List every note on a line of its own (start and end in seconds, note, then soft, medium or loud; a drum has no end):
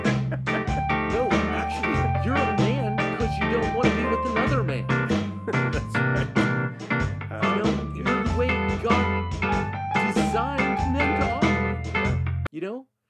0.04 0.60 C2 medium
0.04 snare loud
0.04 closed hi-hat medium
0.46 0.60 F3 medium
0.46 0.61 A3 medium
0.46 0.61 D#4 medium
0.46 0.61 G4 medium
0.46 snare soft
0.46 closed hi-hat medium
0.65 1.22 D2 medium
0.65 0.70 F#5 medium
0.65 0.89 G5 medium
0.65 kick loud
0.65 snare soft
0.65 closed hi-hat medium
0.89 1.14 F3 medium
0.89 1.14 A3 medium
0.89 1.14 D#4 medium
0.89 1.14 G4 medium
0.89 1.10 A5 medium
1.10 1.32 G5 medium
1.10 kick medium
1.10 snare soft
1.10 closed hi-hat medium
1.31 1.86 D#2 medium
1.31 1.58 F3 medium
1.31 1.59 A3 loud
1.31 1.59 D#4 medium
1.31 1.59 G4 medium
1.31 1.52 D5 medium
1.31 snare loud
1.31 closed hi-hat medium
1.48 1.56 F#5 medium
1.53 1.73 G5 loud
1.72 1.93 A5 medium
1.72 snare soft
1.72 closed hi-hat medium
1.83 2.01 F3 medium
1.83 2.01 A3 medium
1.83 2.01 D#4 medium
1.83 2.00 G4 medium
1.93 2.49 F1 medium
1.93 2.14 G5 medium
1.93 kick medium
1.93 snare soft
1.93 closed hi-hat medium
2.15 2.35 D5 medium
2.15 muted clean electric guitar stroke medium
2.31 2.37 F#5 medium
2.35 2.50 F3 medium
2.35 2.50 A3 medium
2.35 2.50 D#4 medium
2.35 2.50 G4 medium
2.35 2.56 G5 medium
2.35 snare soft
2.35 closed hi-hat medium
2.57 3.12 C2 medium
2.57 2.78 A5 medium
2.57 snare medium
2.57 closed hi-hat medium
2.78 2.99 G5 medium
2.98 3.12 F3 medium
2.98 3.13 A3 medium
2.98 3.13 D#4 medium
2.98 3.13 G4 loud
2.98 3.19 D5 medium
2.98 snare soft
2.98 closed hi-hat medium
3.16 3.75 D2 medium
3.16 3.21 F#5 medium
3.20 3.41 G5 medium
3.20 kick loud
3.20 closed hi-hat medium
3.41 3.66 F3 medium
3.41 3.67 A3 medium
3.41 3.66 D#4 medium
3.41 3.66 G4 medium
3.41 3.62 A5 medium
3.62 3.83 G5 medium
3.62 kick medium
3.62 snare soft
3.62 closed hi-hat medium
3.83 4.38 D#2 medium
3.83 4.11 F3 medium
3.83 4.12 A3 medium
3.83 4.12 D#4 medium
3.83 4.12 G4 medium
3.83 4.04 D5 medium
3.83 snare loud
3.83 closed hi-hat medium
4.04 5.90 C5 loud
4.26 snare soft
4.26 closed hi-hat medium
4.36 4.47 F3 medium
4.36 4.47 A3 medium
4.36 4.47 D#4 medium
4.36 4.47 G4 medium
4.47 5.02 C2 medium
4.47 kick medium
4.47 closed hi-hat medium
4.68 muted clean electric guitar stroke medium
4.89 5.03 C3 medium
4.89 5.03 E3 medium
4.89 5.03 A#3 medium
4.89 5.04 D4 medium
4.89 snare soft
4.89 closed hi-hat medium
5.09 5.65 G2 medium
5.09 snare loud
5.09 closed hi-hat medium
5.53 5.67 C3 medium
5.53 5.67 E3 medium
5.53 5.67 A#3 medium
5.53 5.67 D4 medium
5.53 snare soft
5.53 closed hi-hat medium
5.73 6.28 A2 medium
5.73 kick loud
5.73 closed hi-hat medium
5.95 6.20 C3 medium
5.95 6.19 E3 medium
5.95 6.19 A#3 medium
5.95 6.19 D4 medium
6.16 kick medium
6.16 snare soft
6.16 closed hi-hat medium
6.36 6.92 A#2 medium
6.36 6.64 C3 medium
6.36 6.64 E3 medium
6.36 6.64 A#3 medium
6.36 6.64 D4 medium
6.36 snare loud
6.36 closed hi-hat medium
6.79 snare soft
6.79 closed hi-hat medium
6.90 7.01 C3 medium
6.90 7.01 E3 medium
6.90 7.01 A#3 medium
6.90 7.00 D4 medium
7.00 7.55 G1 medium
7.00 kick medium
7.00 snare soft
7.00 closed hi-hat medium
7.21 muted clean electric guitar stroke medium
7.40 7.56 G3 medium
7.40 7.56 B3 medium
7.40 7.56 F4 medium
7.40 7.56 A4 medium
7.40 7.43 C#6 medium
7.40 snare soft
7.40 closed hi-hat medium
7.45 8.05 D6 loud
7.64 8.18 D2 medium
7.64 snare loud
7.64 closed hi-hat medium
8.06 8.19 G3 medium
8.06 8.20 B3 medium
8.06 8.20 F4 medium
8.06 8.20 A4 medium
8.06 8.08 D#6 medium
8.06 snare soft
8.06 closed hi-hat medium
8.10 8.28 E6 medium
8.26 8.81 E2 medium
8.26 8.89 A5 medium
8.26 kick loud
8.26 snare soft
8.26 closed hi-hat medium
8.49 8.73 G3 medium
8.49 8.73 B3 medium
8.49 8.73 F4 medium
8.49 8.73 A4 medium
8.69 kick medium
8.69 snare soft
8.69 closed hi-hat medium
8.89 9.44 F2 medium
8.89 9.17 G3 medium
8.89 9.17 B3 medium
8.89 9.18 F4 medium
8.89 9.18 A4 medium
8.89 9.31 B5 loud
8.89 snare loud
8.89 closed hi-hat medium
9.31 kick medium
9.31 snare soft
9.31 closed hi-hat medium
9.42 9.59 G3 medium
9.42 9.59 B3 medium
9.42 9.59 F4 medium
9.42 9.59 A4 medium
9.49 10.07 G1 medium
9.49 9.54 G#5 medium
9.49 kick medium
9.49 closed hi-hat medium
9.53 9.73 A5 loud
9.53 snare soft
9.73 9.95 G5 medium
9.73 muted clean electric guitar stroke soft
9.91 9.97 G#5 medium
9.91 snare soft
9.91 closed hi-hat medium
9.95 10.09 G3 medium
9.95 10.09 B3 medium
9.95 10.09 F4 medium
9.95 10.09 A4 medium
9.95 10.16 A5 loud
10.15 10.70 D2 medium
10.15 10.37 G5 medium
10.15 snare loud
10.15 closed hi-hat medium
10.33 10.41 G#5 medium
10.38 10.58 A5 loud
10.58 10.72 G3 medium
10.58 10.72 B3 medium
10.58 10.72 F4 medium
10.58 10.72 A4 medium
10.58 10.79 G5 loud
10.58 snare soft
10.58 closed hi-hat medium
10.76 11.33 E2 medium
10.76 10.80 G#5 medium
10.76 kick medium
10.76 closed hi-hat medium
10.80 11.00 A5 loud
11.00 11.25 G3 medium
11.00 11.25 B3 medium
11.00 11.25 F4 loud
11.00 11.24 A4 loud
11.00 11.21 G5 medium
11.21 12.47 F5 loud
11.21 kick medium
11.21 snare soft
11.21 closed hi-hat medium
11.42 11.97 E1 medium
11.42 11.70 G3 medium
11.42 11.70 B3 medium
11.42 11.70 F4 medium
11.42 11.71 A4 medium
11.42 snare loud
11.42 closed hi-hat medium
11.84 snare soft
11.84 closed hi-hat medium
11.95 12.06 G3 medium
11.95 12.06 B3 medium
11.95 12.06 F4 medium
11.95 12.05 A4 medium
12.05 12.47 F1 medium
12.05 kick medium
12.05 closed hi-hat medium
12.27 muted clean electric guitar stroke medium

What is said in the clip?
No actually you're a man because you don't want to be with another man. That's right. You Oh, know, you're the way God designed men to operate. Yeah. You know,